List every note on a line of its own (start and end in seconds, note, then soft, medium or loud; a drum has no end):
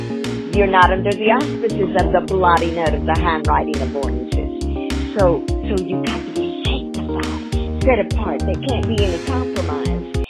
0.10 0.49 A#3 medium
0.10 0.49 C#4 medium
0.10 0.49 G#4 medium
0.24 0.37 A#1 loud
0.24 snare loud
0.24 closed hi-hat medium
0.53 0.66 A#2 loud
0.53 0.79 A#3 medium
0.53 0.79 C#4 medium
0.53 0.80 G#4 medium
0.53 kick medium
0.53 closed hi-hat medium
0.82 1.22 A#3 medium
0.82 1.22 C#4 medium
0.82 1.22 G#4 medium
0.82 kick medium
0.82 closed hi-hat medium
0.97 1.10 A#1 medium
1.12 closed hi-hat medium
1.26 1.39 A#2 loud
1.26 1.65 A#3 medium
1.26 1.65 C#4 medium
1.26 1.65 G#4 medium
1.41 1.54 A#1 medium
1.41 snare loud
1.41 closed hi-hat medium
1.70 1.83 C#2 medium
1.70 1.96 A#3 medium
1.70 1.96 C#4 medium
1.70 1.96 D#4 medium
1.70 closed hi-hat medium
1.99 2.12 D#2 loud
1.99 2.38 A#3 medium
1.99 2.38 D#4 medium
1.99 2.38 G4 medium
1.99 kick loud
1.99 closed hi-hat medium
2.28 2.41 D#2 medium
2.28 closed hi-hat medium
2.43 2.56 D#2 loud
2.43 2.82 A#3 medium
2.43 2.82 D#4 medium
2.43 2.82 A#4 medium
2.57 2.70 D#2 medium
2.57 snare loud
2.57 closed hi-hat medium
2.86 2.99 D#2 medium
2.86 3.13 A#3 medium
2.86 3.13 D#4 medium
2.86 3.13 G4 medium
2.86 kick medium
2.86 closed hi-hat medium
3.01 3.14 D#2 medium
3.15 3.28 D#2 loud
3.15 3.55 A#3 medium
3.15 3.55 D#4 medium
3.15 3.55 G4 medium
3.15 kick medium
3.15 closed hi-hat medium
3.45 3.58 D#2 loud
3.45 kick medium
3.45 closed hi-hat medium
3.59 3.98 A#3 medium
3.59 3.98 D#4 medium
3.59 3.98 G4 medium
3.74 3.87 D#2 loud
3.74 snare loud
3.74 closed hi-hat medium
4.03 4.16 C2 medium
4.03 4.29 A#3 medium
4.03 4.29 D#4 medium
4.03 4.29 G4 medium
4.03 closed hi-hat medium
4.32 4.45 C#2 loud
4.32 4.71 C#4 medium
4.32 4.71 D#4 medium
4.32 4.71 F4 medium
4.32 kick loud
4.32 closed hi-hat medium
4.61 4.74 C#2 medium
4.61 closed hi-hat medium
4.76 5.15 C#4 medium
4.76 5.15 D#4 medium
4.76 5.15 G4 medium
4.90 5.03 C#2 medium
4.90 snare loud
4.90 closed hi-hat medium
5.19 5.32 C#3 loud
5.19 5.45 C#4 medium
5.19 5.45 D#4 medium
5.19 5.45 F4 medium
5.19 kick medium
5.19 closed hi-hat medium
5.48 5.88 C#4 medium
5.48 5.88 D#4 medium
5.48 5.88 F4 medium
5.48 kick medium
5.48 closed hi-hat medium
5.63 5.76 C#2 medium
5.78 closed hi-hat medium
5.92 6.05 C#3 medium
5.92 6.31 C#4 medium
5.92 6.31 D#4 medium
5.92 6.31 F4 medium
6.07 6.20 C#2 loud
6.07 snare loud
6.07 closed hi-hat medium
6.36 6.49 F2 loud
6.36 6.62 C#4 medium
6.36 6.62 D#4 medium
6.36 6.62 F4 medium
6.36 closed hi-hat medium
6.65 6.78 D#2 loud
6.65 7.04 A#3 medium
6.65 7.04 D#4 medium
6.65 7.04 G4 medium
6.65 kick loud
6.65 closed hi-hat medium
6.94 7.07 D#2 loud
6.94 closed hi-hat medium
7.09 7.22 D#2 loud
7.09 7.48 A#3 medium
7.09 7.48 D#4 medium
7.09 7.48 A#4 medium
7.23 7.36 D#2 medium
7.23 snare loud
7.23 closed hi-hat medium
7.52 7.65 D#2 loud
7.52 7.79 A#3 medium
7.52 7.79 D#4 medium
7.52 7.79 G4 medium
7.52 kick medium
7.52 closed hi-hat medium
7.67 7.80 D#2 loud
7.81 7.94 D#2 loud
7.81 8.21 A#3 medium
7.81 8.21 D#4 medium
7.81 8.21 G4 medium
7.81 kick medium
7.81 closed hi-hat medium
8.11 8.24 D#2 medium
8.11 kick medium
8.11 closed hi-hat medium
8.25 8.64 A#3 medium
8.25 8.64 D#4 medium
8.25 8.64 G4 medium
8.40 8.53 D#2 loud
8.40 8.67 G5 medium
8.40 closed hi-hat medium
8.40 high tom medium
8.54 mid tom medium
8.69 8.82 D#2 medium
8.69 8.95 A#3 medium
8.69 8.95 D#4 medium
8.69 8.95 G4 medium
8.69 8.96 G#5 medium
8.69 closed hi-hat medium
8.69 mid tom medium
8.83 floor tom medium
8.98 9.11 F2 loud
8.98 9.24 C4 medium
8.98 9.24 F4 medium
8.98 9.24 G#4 medium
8.98 kick loud
8.98 closed hi-hat medium
8.98 crash medium
9.27 9.40 F2 loud
9.27 9.66 C4 medium
9.27 9.66 F4 medium
9.27 9.66 G#4 medium
9.27 closed hi-hat medium
9.56 9.69 F2 loud
9.56 snare loud
9.56 closed hi-hat medium
9.71 10.10 C4 medium
9.71 10.10 F4 medium
9.71 10.10 G#4 medium
9.85 9.98 F3 loud
9.85 kick medium
9.85 closed hi-hat medium
10.14 10.24 C4 medium
10.14 10.24 F4 medium
10.14 10.24 G#4 medium
10.14 kick medium
10.14 closed hi-hat medium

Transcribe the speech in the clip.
You're not under the auspices of the blotting out of the handwriting of ordinances. So, so you got to be sanctified, set apart. There can't be any compromise.